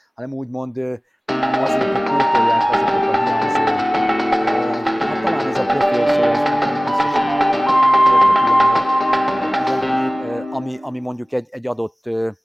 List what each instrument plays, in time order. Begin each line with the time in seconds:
1.28 nylon-string guitar C3 A#3 D#4 G4, pandeiro, maracas, surdo
1.43 pandeiro, tamborim, maracas
1.54 ocarina D#5, pandeiro, tamborim, maracas
1.66 nylon-string guitar G3 A#3 D#4 G4, pandeiro, maracas, surdo
1.81 nylon-string guitar G2 G3, pandeiro, tamborim, maracas, surdo
1.96 nylon-string guitar A#3 D#4 G4, pandeiro, tamborim, maracas
2.06 ocarina A#5, pandeiro, surdo
2.20 pandeiro, tamborim, maracas, surdo
2.35 nylon-string guitar C3 A#3 D#4 G4, pandeiro, tamborim, maracas, surdo
2.50 pandeiro, maracas
2.61 ocarina G#5, pandeiro, maracas
2.72 nylon-string guitar G3 A#3 D#4 G4, pandeiro, tamborim, maracas, surdo
2.87 nylon-string guitar G2 G3, ocarina G5, pandeiro, tamborim, maracas, surdo
3.02 nylon-string guitar A#3 D#4 G4, pandeiro, maracas
3.13 ocarina A5, pandeiro, tamborim
3.26 nylon-string guitar C#3, pandeiro, maracas, surdo
3.41 nylon-string guitar D3 C4 F#4 A4, pandeiro, maracas, surdo
3.55 nylon-string guitar C4 F#4 A4, pandeiro, tamborim, maracas
3.67 nylon-string guitar C4 F#4 A4, ocarina F#5, pandeiro, tamborim, maracas
3.78 nylon-string guitar A2, pandeiro, maracas, surdo
3.94 nylon-string guitar A2 C4 F#4 A4, pandeiro, tamborim, maracas, surdo
4.09 nylon-string guitar C4 F#4 A4, pandeiro, tamborim, maracas
4.19 pandeiro, maracas
4.32 pandeiro, tamborim, maracas, surdo
4.47 nylon-string guitar D3 C4 F#4 A4, pandeiro, tamborim, maracas, surdo
4.62 pandeiro, maracas
4.74 pandeiro
4.85 nylon-string guitar A2, pandeiro, tamborim, maracas, surdo
5.00 nylon-string guitar A2 C4 F#4 A4, pandeiro, tamborim, maracas, surdo
5.15 pandeiro, maracas
5.27 nylon-string guitar C4 F#4 A4, pandeiro, tamborim
5.39 nylon-string guitar A2, pandeiro, maracas, surdo
5.54 nylon-string guitar G2 G3 B3 D4 G4, pandeiro, maracas, surdo
5.69 nylon-string guitar B3 D4 G4, pandeiro, tamborim, maracas
5.81 nylon-string guitar B3 D4 G4, ocarina D5, pandeiro, tamborim, maracas
5.91 nylon-string guitar D3, pandeiro, maracas, surdo
6.06 nylon-string guitar D3, pandeiro, tamborim, maracas, surdo
6.22 nylon-string guitar B3 D4 G4, pandeiro, tamborim, maracas
6.32 ocarina G#5, pandeiro, maracas, surdo
6.46 pandeiro, tamborim, maracas, surdo
6.61 nylon-string guitar G3 B3 D4 G4, ocarina G5, pandeiro, tamborim, maracas, surdo
6.74 ocarina G5, pandeiro, maracas
6.87 ocarina B5, pandeiro, maracas
6.98 nylon-string guitar D3, pandeiro, tamborim, maracas, surdo
7.13 nylon-string guitar D3 B3 D4 G4, ocarina G5, pandeiro, tamborim, maracas, surdo
7.27 ocarina F5, pandeiro, maracas
7.38 nylon-string guitar B3 D4 G4, ocarina G5, pandeiro, tamborim, maracas
7.52 nylon-string guitar B2 C4 D#4 G4, pandeiro, maracas, surdo
7.66 nylon-string guitar C3, ocarina C6, pandeiro, maracas, surdo
7.83 pandeiro, tamborim, maracas
7.94 nylon-string guitar C4 D#4 G4, pandeiro, tamborim
8.06 nylon-string guitar G3, pandeiro, maracas, surdo
8.21 nylon-string guitar G2 G3, pandeiro, tamborim, maracas, surdo
8.35 nylon-string guitar C4 D#4 G4, pandeiro, tamborim, maracas
8.47 pandeiro, surdo
8.59 nylon-string guitar C4 D#4 G4, pandeiro, tamborim, maracas, surdo
8.75 nylon-string guitar C3 C4 D#4 G4, pandeiro, tamborim, maracas, surdo
8.89 pandeiro, maracas
9.00 nylon-string guitar C4 D#4 G4, pandeiro
9.13 nylon-string guitar G3, pandeiro, tamborim, maracas, surdo
9.27 nylon-string guitar G2 G3, pandeiro, tamborim, maracas, surdo
9.41 nylon-string guitar C4 D#4 G4, pandeiro, maracas
9.54 pandeiro, tamborim, maracas
9.67 nylon-string guitar G3, pandeiro, maracas, surdo
9.80 nylon-string guitar C3 C4 D#4 G4, surdo